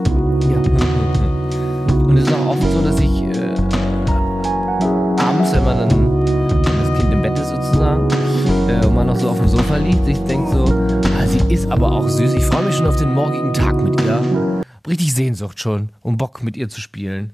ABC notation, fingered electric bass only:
X:1
M:4/4
L:1/16
Q:"Swing 16ths" 1/4=82
K:C#dor
V:1 name="Fingered electric bass" clef=bass
C,,3 D,,6- D,, C,,2 z2 F,,,2- | F,,,2 z F,,,6- F,,, A,,,2 z2 G,,, z | C,,3 D,,6- D,, C,,2 z2 F,,,2- | F,,,2 z F,,,6- F,,, A,,,2 F,,,2 G,,,2 |
z16 |]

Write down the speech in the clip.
Ja. Und es ist auch oft so, dass ich äh, abends, wenn man dann, wenn das Kind im Bett ist sozusagen, äh, und man noch so auf dem Sofa liegt, sich denkt so, ah, sie ist aber auch süß. Ich freue mich schon auf den morgigen Tag mit ihr. Richtig Sehnsucht schon, um Bock mit ihr zu spielen.